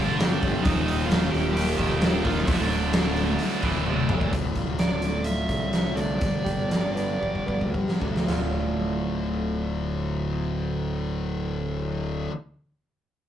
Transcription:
Already playing: fingered electric bass G1, distorted electric guitar G2 D3 G3, lead electric guitar D4
0.00 distorted electric guitar G2
0.18 distorted electric guitar G2 D3 G3, snare, open hi-hat
0.42 fingered electric bass G1, kick, open hi-hat
0.63 fingered electric bass D#1, distorted electric guitar D#2 A#2 D#3, lead electric guitar D#4, kick, open hi-hat
0.68 distorted electric guitar A#2 D#3
0.88 open hi-hat
1.06 lead electric guitar F4
1.11 snare, open hi-hat
1.30 fingered electric bass D#1, lead electric guitar G4, open hi-hat
1.53 distorted electric guitar D#2, lead electric guitar G4, open hi-hat
1.58 distorted electric guitar A#2 D#3
1.77 fingered electric bass D#1, distorted electric guitar A#2 D#3, kick, open hi-hat
1.81 distorted electric guitar D#2
2.00 distorted electric guitar D#2 A#2 D#3, snare, open hi-hat
2.24 fingered electric bass D#1, lead electric guitar F4, kick, snare, open hi-hat
2.45 fingered electric bass D1, distorted electric guitar D2 A2, lead electric guitar E4, kick, open hi-hat
2.50 distorted electric guitar A2 D3
2.68 lead electric guitar D4, open hi-hat
2.93 snare, open hi-hat
3.17 open hi-hat
3.39 distorted electric guitar D2 A2, open hi-hat
3.44 distorted electric guitar D3
3.61 fingered electric bass D1, distorted electric guitar D2 A2 D3, kick, open hi-hat
3.85 distorted electric guitar D2 A2, high tom
3.89 distorted electric guitar D3
4.09 fingered electric bass D1, mid tom
4.21 kick
4.31 fingered electric bass D1, distorted electric guitar D2 A2 D3, steel-string acoustic guitar D2, kick, closed hi-hat
4.55 fingered electric bass D1, steel-string acoustic guitar F4, kick, closed hi-hat
4.79 steel-string acoustic guitar A3, lead electric guitar D5, snare, closed hi-hat
5.02 steel-string acoustic guitar D3, closed hi-hat
5.24 steel-string acoustic guitar F4, lead electric guitar E5, closed hi-hat
5.48 fingered electric bass C2, steel-string acoustic guitar D3, kick, closed hi-hat
5.72 steel-string acoustic guitar A2, snare, closed hi-hat
5.96 distorted electric guitar A2 D3, steel-string acoustic guitar A3, lead electric guitar D5, closed hi-hat
6.00 distorted electric guitar D2
6.20 fingered electric bass G1, steel-string acoustic guitar G2, distorted electric guitar G2 D3, kick, closed hi-hat
6.25 distorted electric guitar G3
6.44 fingered electric bass G1, steel-string acoustic guitar G4, kick, closed hi-hat
6.70 steel-string acoustic guitar D4, snare, closed hi-hat
6.95 steel-string acoustic guitar B3, closed hi-hat
7.21 fingered electric bass G1, steel-string acoustic guitar G4, kick
7.35 fingered electric bass G1, kick
7.46 fingered electric bass G1, steel-string acoustic guitar B3, kick
7.61 fingered electric bass D2, kick
7.74 fingered electric bass G2, steel-string acoustic guitar G3, kick
7.88 snare
8.01 fingered electric bass D2, distorted electric guitar D3 G3, steel-string acoustic guitar D4, kick
8.05 distorted electric guitar G2
8.16 snare
8.25 steel-string acoustic guitar D2 A2 D3 A3 F4, distorted electric guitar D2, floor tom, splash
8.29 fingered electric bass D1, distorted electric guitar A2 D3, snare

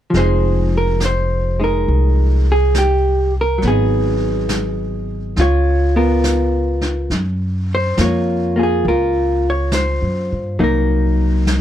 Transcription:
0.10 upright bass F1, hollow-body jazz guitar F3, brush sweep, snare
0.15 hollow-body jazz guitar G#3 D#4 C5
0.19 hollow-body jazz guitar G#4
0.78 hollow-body jazz guitar A#4
1.00 snare, hi-hat pedal
1.05 hollow-body jazz guitar C5
1.60 hollow-body jazz guitar G#3 D#4
1.64 hollow-body jazz guitar A#4
1.88 upright bass C2, brush sweep
2.52 hollow-body jazz guitar G#4
2.74 hollow-body jazz guitar G4, snare, hi-hat pedal
3.41 hollow-body jazz guitar A#4
3.58 hollow-body jazz guitar F#3, brush sweep, snare
3.63 upright bass G#1, hollow-body jazz guitar B3
3.68 hollow-body jazz guitar D#4 G#4
4.49 snare, hi-hat pedal
5.36 upright bass C#2, hollow-body jazz guitar F4, brush sweep, snare
5.41 hollow-body jazz guitar C#5
5.96 hollow-body jazz guitar B3 F4 A#4
6.24 snare, hi-hat pedal
6.81 snare
7.10 upright bass F#2, brush sweep, snare
7.75 hollow-body jazz guitar C5
7.97 upright bass F2, hollow-body jazz guitar A#3 F4 C#5, snare, hi-hat pedal
8.56 hollow-body jazz guitar A#3 F4 G#4
8.63 hollow-body jazz guitar G#4
8.85 upright bass C#2, hollow-body jazz guitar F4 A#4, brush sweep
9.50 hollow-body jazz guitar C#5
9.72 hollow-body jazz guitar C5, snare, hi-hat pedal
10.02 upright bass F#2
10.32 upright bass G2
10.59 upright bass C2, hollow-body jazz guitar F#3 A#3 D#4, brush sweep
10.64 hollow-body jazz guitar A#4
11.47 snare, hi-hat pedal

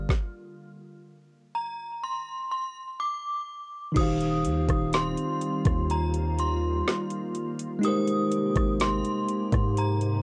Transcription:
0.09 kick, snare
1.55 synth bell A#5
2.03 synth bell C6
2.52 synth bell C6
3.00 synth bell D6
3.92 808-style bass D#1, tine electric piano D#3 D#4, closed hi-hat, crash
3.96 ambient pad D#3 G3 C4 F4, tine electric piano F#4 C5, synth bell D#6, kick
4.01 tine electric piano G4 F5
4.21 closed hi-hat
4.45 808-style bass D#2, closed hi-hat
4.69 808-style bass D#1, kick, cross-stick, closed hi-hat
4.93 synth bell C6, snare, closed hi-hat
5.17 closed hi-hat
5.41 closed hi-hat
5.65 808-style bass D#2, kick, cross-stick, closed hi-hat
5.90 ambient pad A#3, synth bell A#5, closed hi-hat
6.14 closed hi-hat
6.38 synth bell C6, closed hi-hat
6.88 snare
7.10 closed hi-hat
7.35 closed hi-hat
7.59 closed hi-hat
7.79 tine electric piano G#3 D#4
7.83 ambient pad C3 G#3 G4, tine electric piano G4 A#4, synth bell D#6, closed hi-hat
7.88 tine electric piano C5
8.07 closed hi-hat
8.32 closed hi-hat
8.56 808-style bass G#1, kick, cross-stick, closed hi-hat
8.80 synth bell C6, snare, closed hi-hat
9.05 closed hi-hat
9.29 closed hi-hat
9.52 808-style bass G#2, kick, cross-stick, closed hi-hat
9.77 synth bell A#5, closed hi-hat
10.01 closed hi-hat

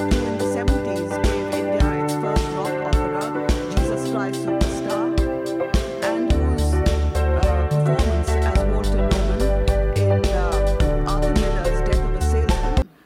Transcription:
Already playing: grand piano G2 D4 G4 B4
0.11 kick, snare, closed hi-hat
0.39 grand piano D4 G4 B4, closed hi-hat
0.68 grand piano D4 G4 B4, kick, closed hi-hat
0.96 closed hi-hat
1.10 grand piano D4 G4 B4
1.24 kick, snare, closed hi-hat
1.52 grand piano D4 G4 D5, closed hi-hat
1.80 grand piano D3 D4 F#4 A4, kick, closed hi-hat
2.09 closed hi-hat
2.23 grand piano D4 F#4 A4
2.36 kick, snare, closed hi-hat
2.65 grand piano D4 F#4 C5, closed hi-hat
2.93 grand piano D4 F#4 A4, kick, closed hi-hat
3.21 closed hi-hat
3.34 grand piano D4 F#4 B4
3.49 kick, snare, closed hi-hat
3.77 grand piano C3 E4 G4 C5, kick, snare, closed hi-hat
4.05 closed hi-hat
4.33 closed hi-hat
4.47 grand piano E4 G4 D5
4.61 kick, snare, closed hi-hat
4.90 grand piano E4 G4 D5, closed hi-hat
5.18 grand piano E4 G4 C5, kick, closed hi-hat
5.46 closed hi-hat
5.60 grand piano E4 G4 C5
5.74 kick, snare, closed hi-hat
6.02 grand piano E4 G4 D5, snare, closed hi-hat
6.30 sub bass D2, grand piano D3 F#4 A4 D5, kick, closed hi-hat
6.58 sub bass D2, closed hi-hat
6.72 grand piano F#4 A4 D5
6.86 sub bass D2, kick, snare, closed hi-hat
7.15 sub bass D2, grand piano F#4 A4 C5, closed hi-hat
7.43 sub bass D2, grand piano F#4 A4 D5, kick, closed hi-hat
7.71 sub bass D3, closed hi-hat
7.85 grand piano F#4 A4 E5
7.99 sub bass D2, kick, snare, closed hi-hat
8.27 sub bass D2, grand piano F#4 A4 E5, closed hi-hat
8.42 closed hi-hat
8.55 sub bass G1, grand piano G2 G4 B4 D5, kick, closed hi-hat
8.83 sub bass G1, closed hi-hat
8.98 grand piano G4 B4 E5
9.11 sub bass G1, kick, snare, closed hi-hat
9.40 sub bass G1, grand piano G4 B4 D5, closed hi-hat
9.68 sub bass G1, grand piano G4 B4 D5, kick, closed hi-hat
9.96 sub bass G2, closed hi-hat
10.10 grand piano G4 B4 D5
10.24 sub bass G1, kick, snare, closed hi-hat
10.52 sub bass G1, grand piano G4 B4 D5, closed hi-hat
10.67 closed hi-hat
10.80 sub bass D1, grand piano D3 F#4 A4 D5, kick, closed hi-hat
11.08 sub bass D1, closed hi-hat
11.22 grand piano F#4 A4 D5, closed hi-hat
11.36 sub bass D1, kick, snare, closed hi-hat
11.64 sub bass D1, grand piano F#4 A4 C5, closed hi-hat
11.93 sub bass D1, kick, closed hi-hat
12.21 sub bass D2, grand piano A4 F#5, closed hi-hat
12.49 sub bass D1, grand piano C5 A5, kick, snare, closed hi-hat
12.63 grand piano A4 F#5
12.77 sub bass C2, grand piano C3 E4 G4 C5, kick, closed hi-hat

